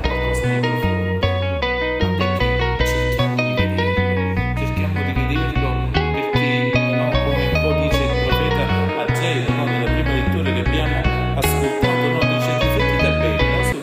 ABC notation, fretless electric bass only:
X:1
M:7/4
L:1/8
Q:1/4=153
K:B
V:1 name="Fretless electric bass" clef=bass
B,,,2 B,,2 F,,2 F,,2 B,,,2 F,,2 B,,,2 | B,,,2 B,,2 F,,2 F,,2 B,,,2 F,,2 B,,,2 | B,,,2 D,, z B,,2 B,,2 B,,,2 D,,2 B,,,2 | B,,,2 F,, z B,,2 B,,2 B,,,2 F,,2 B,,,2 |
B,,,2 D,, z B,,2 B,,2 B,,,2 D,,2 B,,,2 |]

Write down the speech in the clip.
qualcosa di profondo? Quando è che cerchiamo di vederlo? Cerchiamo di vederlo perché, no, come un po' dice il profeta Ageo, no, nella prima lettura che abbiamo ascoltato, no, dice riflettete bene sul